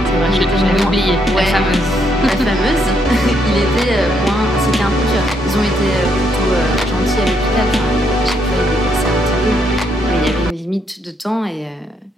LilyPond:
<<
  \new Staff \with { instrumentName = "Supersaw synth" } { \time 4/4 \key g \lydian \tempo 4 = 160 <d' fis' g' b' e''>1~ | <d' fis' g' b' e''>1 | <cis' fis' a' b' d''>1~ | <cis' fis' a' b' d''>1 |
<b fis' g' a' d''>1~ | <b fis' g' a' d''>1 | <b fis' g' a' d''>1 | }
  \new Staff \with { instrumentName = "Synth arpeggio sound" } { \time 4/4 \key g \lydian e'16 b'16 b'16 e'16 g'16 e'16 e'16 b'16 b'16 e'16 g'16 e'16 e'16 b'16 b'16 e'16 | g'16 e'16 e'16 b'16 b'16 e'16 g'16 e'16 e'16 b'16 b'16 e'16 g'16 e'16 e'16 b'16 | cis''16 fis'16 b'16 fis'16 fis'16 cis''16 cis''16 fis'16 b'16 fis'16 fis'16 cis''16 cis''16 fis'16 b'16 fis'16 | fis'16 cis''16 cis''16 fis'16 b'16 fis'16 fis'16 cis''16 cis''16 fis'16 a''16 fis'16 cis''16 a'16 a'16 a'16 |
a'16 fis'16 fis'16 b'16 b'16 fis'16 a'16 fis'16 r16 b'16 b'16 fis'16 a'16 fis'16 fis'16 b'16 | b'16 fis'16 a'16 fis'16 fis'16 b'16 b'16 fis'16 a'16 fis'16 fis'16 b'16 b'16 fis'16 a'16 fis'16 | e'16 a'16 a'16 e'16 g'16 e'16 e'16 a'16 a'16 e'16 g'16 e'16 e'16 a'16 a'16 e'16 | }
  \new Staff \with { instrumentName = "Tine electric piano" } { \time 4/4 \key g \lydian <g b d' fis''>2~ <g b d' fis''>8. <g b d' fis''>4~ <g b d' fis''>16 | <g b d' fis''>2~ <g b d' fis''>8. <g b d' fis''>4~ <g b d' fis''>16 | <d a fis'>2~ <d a fis'>8. <d a fis'>4~ <d a fis'>16 | <d a fis'>2~ <d a fis'>8. r4 r16 |
<a b d' fis''>2~ <a b d' fis''>8. <a b d' fis''>4~ <a b d' fis''>16 | <a b d' fis''>2~ <a b d' fis''>8. <a b d' fis''>4~ <a b d' fis''>16 | <g b d' fis''>2~ <g b d' fis''>8. <g b d' fis''>4~ <g b d' fis''>16 | }
  \new Staff \with { instrumentName = "Detuned saw bass" } { \clef bass \time 4/4 \key g \lydian e,,1~ | e,,1 | b,,1~ | b,,1 |
g,,1~ | g,,1 | a,,1 | }
  \new DrumStaff \with { instrumentName = "Drums" } \drummode { \time 4/4 r4 r4 hc4 r16 sn8. | r8 sn8 r4 hc4 r4 | r4 r4 hc4 r16 sn8. | r8 sn8 r4 hc4 r4 |
r4 r4 hc4 r16 sn8. | r8 sn8 r4 hc4 r4 | r4 r4 hc4 r16 sn8. | }
>>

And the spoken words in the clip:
C'est vrai, je, l'avais oublié, la fameuse. la fameuse. il était euh, moins. C'était un peu dur. Ils ont été plutôt gentils à l'hôpital. Enfin, à chaque fois, ils dépassaient un petit peu. Mais il y avait une limite de temps et